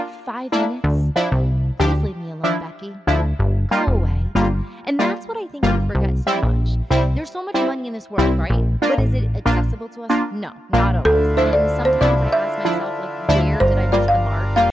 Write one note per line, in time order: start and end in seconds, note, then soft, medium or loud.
0.52 0.65 A#3 medium
0.52 0.65 D4 medium
0.52 0.65 E4 medium
0.84 1.10 D2 loud
1.16 1.29 F3 medium
1.16 1.29 D4 medium
1.16 1.29 E4 medium
1.32 1.71 C2 loud
1.79 2.06 D2 medium
1.79 1.92 F3 medium
1.79 1.92 D4 medium
1.79 1.92 G4 loud
2.44 2.56 F3 medium
2.44 2.56 D4 medium
2.44 2.56 E4 medium
3.07 3.34 D2 medium
3.07 3.20 F3 medium
3.07 3.20 D4 medium
3.07 3.20 E4 medium
3.39 3.66 G1 loud
3.71 3.84 G3 medium
3.71 3.84 A#3 medium
3.71 3.84 F4 medium
3.87 4.26 F1 loud
4.35 4.61 G1 loud
4.35 4.48 G3 medium
4.35 4.48 A#3 medium
4.35 4.48 F4 loud
4.99 5.12 G3 medium
4.99 5.12 A#3 medium
4.99 5.12 F4 medium
5.63 5.89 G1 medium
5.63 5.75 G3 medium
5.63 5.76 A#3 medium
5.63 5.75 F4 loud
5.95 6.21 C2 loud
6.27 6.39 G3 medium
6.27 6.39 C4 medium
6.27 6.39 E4 loud
6.43 6.82 A#1 medium
6.90 7.17 C2 medium
6.90 7.03 G3 medium
6.90 7.03 C4 medium
6.90 7.03 E4 medium
7.54 7.67 G3 medium
7.54 7.67 C4 medium
7.54 7.67 E4 medium
8.18 8.44 C2 loud
8.18 8.31 G3 medium
8.18 8.31 C4 medium
8.18 8.31 E4 medium
8.50 8.76 A#1 loud
8.82 8.95 A#3 medium
8.82 8.95 D4 medium
8.82 8.95 F4 medium
8.98 9.37 A1 medium
9.46 9.72 A#1 loud
9.46 9.58 A#3 medium
9.46 9.58 D4 medium
9.46 9.58 F4 medium
10.10 10.22 A#3 medium
10.10 10.22 D4 medium
10.10 10.22 F4 medium
10.73 10.99 A#1 medium
10.73 10.86 A#3 medium
10.73 10.86 D4 medium
10.73 10.86 F4 medium
11.05 11.97 D2 loud
11.05 13.58 D3 medium
11.05 14.70 D4 medium
11.05 13.58 E4 medium
11.05 14.70 F4 medium
11.05 11.19 A4 medium
11.37 11.50 F3 medium
11.37 11.50 D4 medium
11.37 11.50 E4 medium
11.37 11.51 C5 medium
11.53 11.67 D5 medium
11.85 11.99 C5 medium
12.01 12.27 C2 medium
12.01 12.14 F3 medium
12.01 12.14 D4 medium
12.01 12.14 E4 medium
12.01 12.15 D5 medium
12.33 12.78 E5 loud
12.65 12.78 F3 medium
12.65 12.78 D4 medium
12.65 12.78 E4 medium
13.29 13.55 D2 loud
13.29 13.41 F3 medium
13.29 13.41 D4 medium
13.29 13.41 E4 loud
13.60 14.58 G1 loud
13.60 14.70 G3 medium
13.60 14.70 A#4 medium
13.60 13.74 C5 medium
13.92 14.05 G3 medium
13.92 14.05 A#3 medium
13.92 14.05 F4 medium
13.92 14.06 D5 medium
14.08 14.22 F5 medium
14.56 14.70 F1 loud
14.56 14.69 G3 medium
14.56 14.69 A#3 medium
14.56 14.69 F4 medium
14.56 14.70 F5 medium